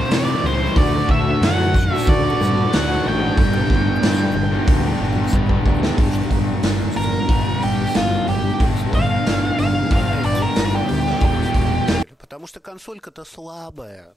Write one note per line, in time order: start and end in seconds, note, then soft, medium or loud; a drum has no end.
0.00 0.11 G3 medium
0.00 0.12 C4 medium
0.00 0.12 E4 medium
0.00 0.13 C5 medium
0.09 0.33 C3 medium
0.09 0.59 C3 medium
0.09 0.42 E3 medium
0.09 0.30 G3 loud
0.09 0.28 C4 loud
0.09 snare loud
0.09 open hi-hat medium
0.13 0.26 E4 loud
0.13 0.45 D5 medium
0.27 0.43 G3 medium
0.27 0.44 C4 medium
0.27 0.45 E4 medium
0.43 0.67 C#2 loud
0.43 0.73 E3 medium
0.43 0.63 G3 medium
0.43 0.62 C4 medium
0.43 0.59 E4 medium
0.43 0.78 C5 medium
0.60 0.76 G3 medium
0.60 0.75 C4 medium
0.60 0.74 E4 medium
0.76 1.00 D2 loud
0.76 1.24 D3 medium
0.76 0.94 A3 medium
0.76 0.93 D4 loud
0.76 0.91 F#4 loud
0.76 1.10 D5 medium
0.76 kick loud
0.76 open hi-hat medium
0.92 1.42 A3 medium
0.92 1.43 D4 medium
0.92 1.43 F#4 medium
1.09 1.33 D2 medium
1.09 1.43 E5 medium
1.09 kick medium
1.41 1.89 F#2 loud
1.41 1.73 D3 medium
1.41 1.60 A3 medium
1.41 1.60 D4 loud
1.41 1.57 F#4 loud
1.41 1.94 F#5 medium
1.41 snare loud
1.41 open hi-hat medium
1.58 1.74 A3 medium
1.58 1.75 D4 medium
1.58 1.74 F#4 medium
1.74 muted overdriven electric guitar stroke soft
1.74 kick medium
1.90 2.25 A3 medium
1.90 2.24 D4 medium
1.90 2.22 F#4 medium
1.90 2.10 E5 medium
2.07 2.31 D2 loud
2.07 2.75 D5 medium
2.07 kick loud
2.07 open hi-hat medium
2.23 2.40 A3 medium
2.23 2.41 D4 medium
2.23 2.41 F#4 medium
2.39 2.64 G2 medium
2.39 2.69 D3 medium
2.39 2.70 A3 medium
2.39 2.72 D4 medium
2.39 2.72 F#4 medium
2.70 2.97 D2 medium
2.70 3.03 D3 medium
2.70 2.89 A3 loud
2.70 2.88 D4 loud
2.70 2.86 F#4 medium
2.70 snare loud
2.70 open hi-hat medium
2.75 3.07 F#5 medium
2.88 3.03 A3 medium
2.88 3.06 D4 medium
2.88 3.06 F#4 medium
3.04 3.30 A1 medium
3.04 3.35 D3 medium
3.04 3.22 A3 medium
3.04 3.22 D4 medium
3.04 3.19 F#4 medium
3.08 5.31 G5 medium
3.21 3.36 A3 medium
3.21 3.39 D4 medium
3.21 3.35 F#4 medium
3.37 3.62 G1 loud
3.37 3.86 G2 medium
3.37 3.87 D3 medium
3.37 3.55 G3 medium
3.37 3.54 B3 loud
3.37 3.54 D4 medium
3.37 3.53 G4 loud
3.37 kick loud
3.37 open hi-hat medium
3.54 4.02 G3 medium
3.54 4.03 B3 medium
3.54 4.04 D4 medium
3.54 4.04 G4 medium
3.70 3.94 G1 medium
3.70 kick medium
3.70 snare soft
4.02 4.51 G2 medium
4.02 4.27 G2 medium
4.02 4.52 D3 loud
4.02 4.19 G3 medium
4.02 4.19 B3 loud
4.02 4.18 D4 loud
4.02 4.16 G4 loud
4.02 snare loud
4.02 open hi-hat medium
4.18 4.33 G3 medium
4.18 4.33 B3 medium
4.18 4.33 D4 medium
4.18 4.34 G4 medium
4.34 4.60 G1 loud
4.34 muted overdriven electric guitar stroke soft
4.51 4.85 G3 medium
4.51 4.84 B3 medium
4.51 4.84 D4 medium
4.51 4.82 G4 medium
4.67 4.92 D2 medium
4.67 kick loud
4.67 open hi-hat medium
4.83 4.98 G3 medium
4.83 4.99 B3 medium
4.83 5.00 D4 medium
4.83 5.00 G4 medium
4.99 5.25 G1 medium
4.99 5.32 G3 medium
4.99 5.33 B3 medium
4.99 5.33 D4 medium
4.99 5.34 G4 medium
5.32 5.82 G2 medium
5.32 5.57 G2 medium
5.32 5.82 D3 loud
5.32 5.50 G3 medium
5.32 5.50 B3 medium
5.32 5.49 D4 medium
5.32 5.48 G4 loud
5.32 kick medium
5.49 5.65 G3 medium
5.49 5.66 B3 medium
5.49 5.67 D4 medium
5.49 5.68 G4 medium
5.49 kick medium
5.65 5.90 D2 medium
5.65 5.84 G3 medium
5.65 5.83 B3 medium
5.65 5.82 D4 medium
5.65 5.80 G4 medium
5.65 kick medium
5.82 5.98 G3 medium
5.82 5.98 B3 medium
5.82 5.97 D4 medium
5.82 5.97 G4 medium
5.82 snare medium
5.98 6.21 G1 medium
5.98 7.27 G2 medium
5.98 7.27 D3 medium
5.98 7.29 G3 medium
5.98 7.29 B3 medium
5.98 7.30 D4 medium
5.98 7.30 G4 medium
5.98 kick loud
5.98 open hi-hat medium
6.31 6.54 G1 medium
6.31 kick medium
6.31 open hi-hat medium
6.63 6.86 G1 medium
6.63 snare loud
6.63 open hi-hat medium
6.96 7.19 G1 medium
6.96 7.61 A#4 medium
6.96 open hi-hat medium
7.27 7.52 G1 medium
7.27 8.58 G2 medium
7.27 8.58 D3 medium
7.27 8.60 G3 medium
7.27 8.61 B3 medium
7.27 8.59 D4 medium
7.27 8.62 G4 medium
7.27 kick loud
7.27 open hi-hat medium
7.62 7.85 G1 medium
7.62 7.95 G4 medium
7.62 open hi-hat medium
7.94 8.18 G1 medium
7.94 8.28 F4 medium
7.94 snare loud
7.94 open hi-hat medium
8.28 8.51 G1 medium
8.28 8.60 G4 medium
8.28 open hi-hat medium
8.59 8.83 G1 medium
8.59 9.89 G2 medium
8.59 9.89 D3 medium
8.59 9.92 G3 medium
8.59 9.92 B3 medium
8.59 9.90 D4 medium
8.59 9.93 G4 loud
8.59 kick loud
8.59 open hi-hat medium
8.93 9.16 G1 medium
8.93 9.58 F5 medium
8.93 kick medium
8.93 open hi-hat medium
9.26 9.49 G1 medium
9.26 snare loud
9.26 open hi-hat medium
9.58 9.81 G1 medium
9.58 9.91 F5 medium
9.58 open hi-hat medium
9.90 10.14 G1 medium
9.90 11.19 G2 medium
9.90 11.20 D3 medium
9.90 11.22 G3 medium
9.90 11.22 B3 medium
9.90 11.21 D4 medium
9.90 11.23 G4 medium
9.90 10.24 F5 medium
9.90 kick loud
9.90 open hi-hat medium
10.23 10.46 G1 medium
10.23 10.41 D5 medium
10.23 open hi-hat medium
10.42 10.73 A#4 medium
10.56 10.79 G1 medium
10.56 snare loud
10.56 open hi-hat medium
10.75 11.21 G4 medium
10.89 11.13 D2 medium
10.89 open hi-hat medium
11.06 snare soft
11.20 11.44 E1 medium
11.20 12.03 E2 medium
11.20 12.03 B2 medium
11.20 12.03 E3 medium
11.20 12.03 G3 medium
11.20 12.03 E4 loud
11.20 12.03 G4 medium
11.20 kick loud
11.20 open hi-hat medium
11.25 12.03 G4 medium
11.54 11.77 E1 medium
11.54 kick medium
11.54 open hi-hat medium
11.88 12.03 E1 medium
11.88 snare loud
11.88 open hi-hat medium